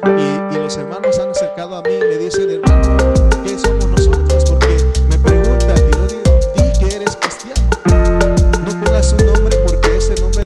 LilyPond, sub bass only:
\new Staff \with { instrumentName = "Sub bass" } { \clef bass \time 4/4 \key g \minor \tempo 4 = 92 r1 | c,8. a,,16 r8 g,,8 d,8. c,8. c,8 | bes,,8. c,8 r16 c,16 r16 bes,,8 r4 bes,,16 r16 | f,,8. f,,16 r8 c,8 g,,8. f,,8. f,,8 | }